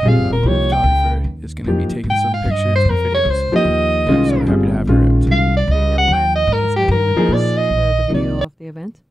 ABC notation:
X:1
M:3/4
L:1/8
Q:"Swing" 1/4=149
K:Ebmix
V:1 name="Soprano saxophone"
f B d g2 z | z4 g f | e c B d c e- | e4 z2 |
z2 f =d e _g | g e B G B2 | [K:Bbmix] d e3 d d |]
V:2 name="Grand piano"
[G,CFA] z [F,B,EG] z3 | z2 [F,B,EG] z3 | z4 z [F,B,EG]- | [F,B,EG]2 [E,A,DF]2 [G,CFA] z |
[E,A,DF]3 z3 | z4 z [F,B,EA]- | [K:Bbmix] [F,B,EA]2 z2 [C,F,B,E] z |]
V:3 name="Upright bass" clef=bass
(3B,,, G,,, E,,, C,,2 D,,2 | E,,2 F,, z A,,2 | G,,2 F,,2 D,, z | E,,2 C,,2 G,,,2 |
B,,,2 C,,2 D,,2 | E,,2 A,,2 G,, z | [K:Bbmix] B,,2 B,,,2 C,,2 |]